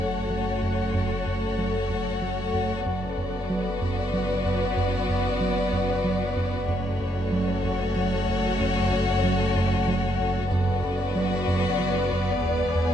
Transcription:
Already playing: F#1 F#2 A3 F#4 A4 C#5 F#5
0.00 F#2
0.30 F#3
0.62 F#2
0.94 F#2
1.26 F#2
1.58 F#3
1.90 F#2
2.22 F#3
2.54 F#2
2.85 F#1 F#2 B3 F#4 B4 D5 F#5
3.18 F#2
3.50 F#3
3.82 F#2
4.14 F#3
4.46 F#2
4.77 F#2
5.10 F#2
5.41 F#3
5.73 F#2
6.04 F#3
6.37 F#2
6.68 F#1 F#2 A3 F#4 A4 C#5 F#5
7.00 F#2
7.32 F#3
7.64 F#2
7.96 F#3
8.28 F#2
8.60 F#2
8.91 F#2
9.24 F#3
9.56 F#2
9.88 F#3
10.19 F#2
10.51 F#1 F#2 B3 F#4 B4 D5
10.83 F#2
11.15 F#3
11.48 F#2
11.80 F#3
12.12 F#2
12.43 E1 E2 G#4 G#5
12.75 E2

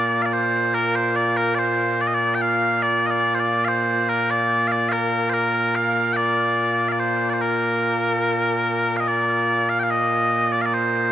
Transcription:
Already playing: A#2 A#3 D5
0.22 D5 F5
0.33 C5
0.75 A#4
0.96 C5
1.16 D5
1.37 A#4
1.55 C5 D5
2.01 D5
2.08 D#5
2.15 D5
2.35 G5
2.42 F5
2.83 D5
3.07 D#5
3.11 D5
3.34 C5
3.39 D5
3.65 C5 F5
4.09 A#4
4.30 D5
4.68 F5
4.72 D5
4.89 A#4 F5
5.30 A#4 C5
5.75 F5
6.13 D5 G5
6.89 D5 F5
6.99 C5
7.30 C5 D5
7.42 A#4
8.97 D#5 F5
9.08 D5
9.69 F5
9.79 G5
9.83 F5
9.90 D#5
10.52 D5
10.62 F5
10.66 D5
10.74 C5

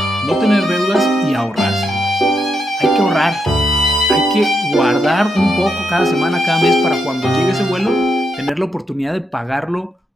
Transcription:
Already playing: G2 D5
0.29 C4 D#4 G4 C5
0.45 D5
0.62 D#5
0.94 C4 D#4 G4 D#5
1.57 G2 F5
1.83 G#5
1.89 G5
2.20 B3 D4 G4
2.38 G#5
2.54 G5
2.60 G#5
2.67 G5
2.83 B3 D4 G4 F5
3.01 G5
3.32 G#5
3.46 D2 B5
4.10 B3 D4 G4
4.42 G5
4.73 B3 D4 F4 F5
5.04 D#5
5.36 F2 D5
5.66 D#5
5.98 C4 F4 G#4
6.14 G5
6.30 G5
6.61 C4 F4 G#4
6.93 F5
7.23 C3 D#5
7.54 F5
7.80 G#5
7.87 C4 F4 G#4 G5
8.34 F5

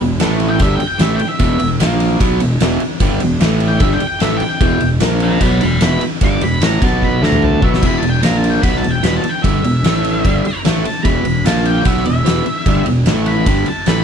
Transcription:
0.01 E1 E2 B2
0.20 A1 A2 E3 A3, snare, ride
0.40 ride
0.49 G5
0.59 G1 G2 D3 G3 E5, kick, ride
0.75 G5
0.80 muted fingered electric bass stroke, muted overdriven electric guitar stroke, ride
0.87 G5
0.99 A1 A2 E3 A3 E5, snare, ride
1.16 G5, muted overdriven electric guitar stroke, ride
1.21 muted fingered electric bass stroke
1.29 E5
1.39 E1 E2 B2 E3, kick, ride
1.59 E1 E2 B2, ride
1.79 A#1 A#2 F3 A#3, snare, ride
2.00 ride
2.20 B1 B2 F#3 B3, kick, ride
2.40 E1 E2 B2, ride
2.60 E1 E2 B2 E3, snare, ride
2.80 muted fingered electric bass stroke, muted overdriven electric guitar stroke, ride
3.00 G1 G2 D3 G3, kick, ride
3.20 E1 E2 B2, ride
3.40 A1 A2 E3 A3, snare, ride
3.60 ride
3.68 G5
3.80 G1 G2 D3 G3 E5, kick, ride
3.92 G5, snare
4.00 muted fingered electric bass stroke, muted overdriven electric guitar stroke, ride
4.07 G5
4.20 A1 A2 E3 A3 E5, snare, ride
4.36 G5, ride
4.42 muted overdriven electric guitar stroke, muted fingered electric bass stroke
4.49 G5
4.61 E1 E2 B2 E3, kick, ride
4.80 E1 E2 B2, ride
5.00 A#1 A#2 F3 A#3, snare, ride
5.20 G5 A#5, ride
5.41 B1 B2 F#3 B3 G5 B5, kick, ride
5.61 E1 E2 B2 B5 D6, ride
5.81 E1 E2 B2 E3 B5, snare, ride
6.01 muted fingered electric bass stroke, muted overdriven electric guitar stroke, ride
6.21 G1 G2 D3 G3 D6, kick, ride
6.41 E1 E2 B2 B5, ride
6.61 A1 A2 E3 A3 A#5, snare, ride
6.82 B1 B2 F#3 B3 A5, kick, ride
7.02 B5, kick
7.22 D2 D3 A3 D4 A#5, snare
7.32 mid tom
7.42 A5, mid tom
7.62 B1 B2 F#3 B3 E5, kick
7.74 snare
7.82 E1 E2 B2 E3 B5, kick, crash
7.98 A5
8.02 E1 E2 B2, ride
8.10 G5
8.23 A#1 A#2 F3 A#3 A#5, snare, ride
8.37 A5
8.44 ride
8.50 G5
8.63 B1 B2 F#3 B3 B5, kick, ride
8.76 A5, snare
8.83 E1 E2 B2, ride
8.90 G5
9.03 E1 E2 B2 E3 B5, snare, ride
9.16 A5
9.24 muted fingered electric bass stroke, muted overdriven electric guitar stroke, ride
9.29 G5
9.43 G1 G2 D3 G3 E5, kick, ride
9.64 E1 E2 B2, ride
9.84 A1 A2 E3 A3, snare, ride
10.04 ride
10.25 G1 G2 D3 G3, kick, ride
10.45 muted fingered electric bass stroke, muted overdriven electric guitar stroke, ride
10.65 A1 A2 E3 A3, snare, ride
10.85 A5, muted overdriven electric guitar stroke, muted fingered electric bass stroke, ride
11.04 E1 E2 B2 E3 B5, kick, ride
11.25 E1 E2 B2, ride
11.45 A#1 A#2 F3 A#3 A5, snare, ride
11.65 G5, ride
11.85 B1 B2 F#3 B3 E5, kick, ride
11.97 snare
12.05 E1 E2 B2 E5, ride
12.25 E1 E2 B2 E3, snare, ride
12.46 muted fingered electric bass stroke, muted overdriven electric guitar stroke, ride
12.66 G1 G2 D3 G3, kick, ride
12.86 E1 E2 B2, ride
13.06 A1 A2 E3 A3, snare, ride
13.26 B5, ride
13.46 G1 G2 D3 G3, kick, ride
13.66 A5, muted overdriven electric guitar stroke, muted fingered electric bass stroke, ride
13.86 A1 A2 E3 A3 B5, snare, ride

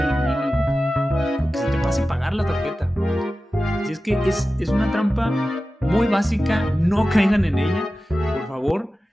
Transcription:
Already playing: C#4 E4 B4 D#5 F#5
0.10 C#2
0.25 E5
0.53 C#2
0.67 C#3
0.96 C#3
1.10 C#2 C#4 E4 B4 D#5
1.39 D#2
1.53 C#4 E4 B4 C#5
1.68 C#2
1.82 B1
1.96 E1
2.11 F1
2.38 F1 G#3 F4 G4 D#5
2.82 F1
2.96 F2 G#3 F4 G4 A#4
3.53 G#1 G#3 F4 G4 F5
4.10 B1 G#3 F4 G4 D#5
4.39 C2
4.67 C2 C4 D#4 A#4 D5
5.10 C2
5.24 C3 C4 D#4 A#4 D5
5.81 C2 C4 D#4 A#4 F5
6.25 D#2
6.39 E1 C4 D#4 A#4 D#5
6.53 F1
6.68 F#1
6.96 F#1 A3 F#4 G#4 E5
7.39 F#1
7.53 F#2 A3 F#4 G#4 D#5
8.10 D#2 A3 F#4 G#4 E5
8.67 A3 F#4

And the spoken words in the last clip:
el mínimo o que se te pase pagar la tarjeta. Así es que es, es una trampa muy básica, no caigan en ella, por favor.